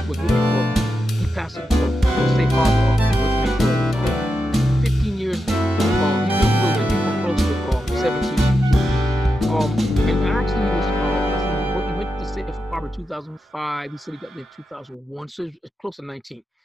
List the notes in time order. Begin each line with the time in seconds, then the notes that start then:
Already playing: E2
0.14 D3 F3 A3 F4 B4 D5 A5, ride
0.29 B2 F3 A3 B3 D4 G4 A4 B4, kick, ride
0.76 A2, kick, snare, hi-hat pedal, ride
1.09 ride
1.23 E2, kick
1.54 F3 D4 E4 B4
1.70 D2 G#3 B3 D4 F4 G#4 B4 D5, kick, snare, hi-hat pedal, ride
2.02 G3 C4 E4 F#4 B4 C5 F#5, kick, crash
2.15 C2 E3 G3 A3 C4 D4 G4 B4
2.50 C4 E4 G4 B4 C5 G5, ride
2.65 A1, kick, snare, hi-hat pedal, ride
2.97 C3 E3 A3 G4 C5 E5 A5, ride
3.11 G1 C4 E4 G4 B4 C5 G5, kick, ride
3.42 G3 C4 D4 F#4 G4 B4 F#5, snare
3.58 B1 E3 G3 A3 C4 D4 E4 G4 A4 B4 E5, kick, snare, hi-hat pedal, ride
3.91 F#3 A3 C4 D4 F#4 A4 D5, ride
4.03 D2 E3 F#3 A3 C4 D4 E4 F#4 B4, kick, ride
4.53 C2, kick, snare, hi-hat pedal, ride
4.86 ride
5.00 E2, kick
5.33 snare, ride
5.47 F#2 A3 C4 E4 F#4 A4 E5, kick, snare, hi-hat pedal, ride
5.78 E3 G3 A3 B3 D4 E4 F#4 A4 B4 F#5, snare, ride
5.93 G2
6.27 B3 D4 G4 A4 B4 G5
6.40 A2 D3 G3 C4 E4, kick, snare, hi-hat pedal, ride
6.74 F#3 A3 B3 D4 E4 F#4 A4 B4 E5, ride
6.89 G2, kick, ride
7.23 F#3 B3 D4 F#4 A4 D5
7.37 E2 G3 B3 F#4 B4, kick, snare, hi-hat pedal, ride
7.72 kick, ride
7.87 D2 B3 D4 F#4 A4 B4 F#5, kick, ride
8.20 muted upright bass stroke, snare
8.37 C2 B3 D4 F#4 A4 B4 F#5, kick, snare, hi-hat pedal, ride
8.62 F#5
8.71 E3 A3 B3 D4 F#4 G4 A4 B4 G5, kick, crash
8.88 B1 G3 B3 G4 A4
9.25 kick
9.41 A1 E3 A3 D4 F#4, snare, hi-hat pedal
9.59 snare
9.78 snare
9.84 G2
9.90 D3
9.95 G1 G2 D3 F#3 B3 D4 A4 B4 G5, kick, crash
10.02 B3
10.08 A4
10.35 cymbal swell